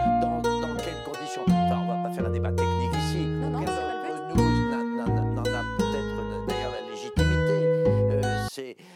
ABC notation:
X:1
M:4/4
L:1/8
Q:1/4=85
K:Ebm
V:1 name="Twelve-string acoustic guitar"
F B A G F2 z B | A2 G2 B3 c | B2 A2 c3 G |]
V:2 name="Nylon-string guitar"
B,2 [B=df]2 F,2 [FBd]2 | E,2 [EGB]2 B,2 [EG]2 | A,2 [GAc]2 E,2 [GAc]2 |]
V:3 name="Upright bass" clef=bass
B,,,4 F,, z F,,2 | E,,4 B,,, z =A,,,2 | A,,,4 E,, z A,,,2 |]